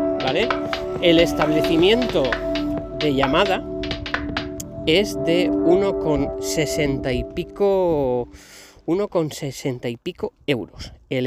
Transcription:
0.00 4.58 D1 medium
0.00 4.56 D4 medium
0.00 4.55 F#4 medium
0.00 4.55 E5 medium
0.20 closed hi-hat soft
0.27 kick medium
0.27 closed hi-hat soft
0.42 closed hi-hat soft
0.50 finger snap medium
0.50 closed hi-hat soft
0.65 kick medium
0.73 finger snap medium
0.73 closed hi-hat soft
0.96 kick loud
1.19 closed hi-hat soft
1.41 finger snap medium
1.64 closed hi-hat medium
1.79 kick medium
2.02 closed hi-hat soft
2.09 kick medium
2.09 closed hi-hat soft
2.24 closed hi-hat soft
2.32 finger snap medium
2.32 closed hi-hat soft
2.55 closed hi-hat soft
2.77 kick loud
3.00 closed hi-hat medium
3.23 finger snap medium
3.45 closed hi-hat soft
3.83 closed hi-hat soft
3.91 kick medium
3.91 closed hi-hat medium
4.06 closed hi-hat soft
4.14 finger snap medium
4.14 closed hi-hat soft
4.29 kick medium
4.37 finger snap medium
4.37 closed hi-hat medium
4.59 5.92 E1 medium
4.59 8.99 D4 medium
4.59 8.99 G4 medium
4.59 8.99 E5 medium

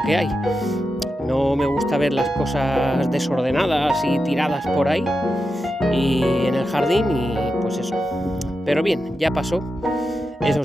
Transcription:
0.04 0.54 G#2 medium
0.04 0.19 G#5 medium
0.18 0.31 G5 medium
0.31 0.43 G#5 medium
0.44 1.56 A#4 medium
0.44 1.56 B4 medium
0.44 0.97 F#5 medium
0.61 1.03 F#3 soft
0.61 1.03 G#3 soft
0.61 1.03 B3 soft
0.61 1.03 F#4 medium
1.02 1.18 D#5 medium
1.19 1.69 D#2 medium
1.59 1.76 B5 medium
1.77 2.18 G#3 soft
1.77 2.18 A#3 soft
1.77 2.18 B3 soft
1.77 2.19 F#4 medium
1.77 2.14 A#5 medium
2.17 2.74 B4 medium
2.17 3.29 F5 medium
2.17 2.76 G#5 loud
2.35 2.85 C#2 medium
2.75 3.86 B4 medium
2.75 3.86 D#5 medium
2.75 3.28 F#5 medium
2.92 3.33 F3 medium
2.92 3.33 B3 soft
2.92 3.34 C#4 soft
2.92 3.34 D#4 medium
3.33 3.38 F5 medium
3.49 3.99 G#1 medium
3.90 4.62 D#5 medium
3.90 4.61 F5 medium
3.90 4.49 A#5 loud
4.06 4.48 F3 soft
4.06 4.48 B3 soft
4.06 4.48 C#4 soft
4.06 4.48 D#4 medium
4.49 4.64 G#5 medium
4.64 5.14 F#2 medium
4.64 5.77 A#4 medium
4.64 5.05 C#5 medium
4.64 4.75 F#5 medium
5.06 6.17 C#5 medium
5.06 5.62 F5 medium
5.06 5.64 G#5 medium
5.22 5.63 F#3 soft
5.22 5.63 G#3 soft
5.22 5.64 A#3 soft
5.22 5.64 F4 medium
5.64 5.81 F5 medium
5.80 6.30 C#2 medium
5.80 6.30 F3 medium
5.80 6.79 G#4 medium
5.80 6.21 A#4 medium
5.80 5.91 D#5 medium
6.22 6.37 F4 medium
6.22 6.78 A#4 medium
6.22 6.74 C#5 medium
6.38 6.79 F#3 soft
6.38 6.79 G#3 soft
6.38 6.79 A#3 soft
6.38 6.79 F4 medium
6.79 7.89 G#4 medium
6.79 7.35 A#4 medium
6.79 7.37 F5 medium
6.95 7.45 C#2 medium
7.36 7.92 A#4 medium
7.36 7.92 C#5 medium
7.36 7.91 F#5 medium
7.53 7.94 F#3 medium
7.53 7.94 G#3 soft
7.53 7.94 A#3 soft
7.53 7.94 F4 medium
7.92 9.04 A#4 medium
7.92 9.04 C#5 medium
7.92 9.03 F#5 medium
8.11 8.61 F#2 medium
8.68 9.09 F#3 soft
8.68 9.09 A#3 soft
8.68 9.09 E4 soft
9.25 9.75 B1 medium
9.82 10.24 A#3 medium
9.82 10.24 B3 soft
9.82 10.24 D#4 medium
9.82 10.41 D#5 medium
9.82 10.57 F#5 medium
9.82 10.43 A#5 medium
10.41 10.57 F#1 medium
10.41 10.57 A#2 medium
10.41 10.57 D#5 medium
10.41 10.51 G#5 loud

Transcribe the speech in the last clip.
que hay. No me gusta ver las cosas desordenadas y tiradas por ahí y en el jardín y pues eso. Pero bien, ya pasó eso